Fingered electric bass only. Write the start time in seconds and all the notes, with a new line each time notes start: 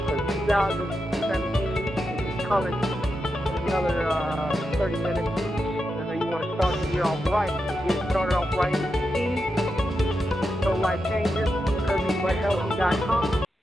Already playing: A1
0.19 C#2
0.49 G#1
0.83 A1
1.15 A2
1.45 A2
1.55 B1
1.87 A1
2.19 A1
2.50 D2
2.72 B1
3.04 C#2
3.24 C#2
3.56 C#2
3.89 G#1
4.20 C#2
4.53 C#3
4.74 A1
5.25 G#1
5.57 G#1
6.62 D2
6.94 D3
7.25 F#2
7.47 C#2
7.79 C#2
8.10 A1
8.31 A1
8.62 D3
8.94 C#2
9.16 F#2
9.47 A1
9.78 E2
9.99 F#2
10.31 F#3
10.62 A2
10.83 E2
11.14 E2
11.46 C#2
11.67 C#2
11.97 F#3
12.29 E2
12.50 A2
12.80 C#2
13.11 C#2
13.33 D2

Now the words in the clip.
because 2017 is is coming in another uh, 30 minutes. And I know you want to start the year off right, so get it started off right with the tea from Total Life Changes from CurvyButHealthy.com,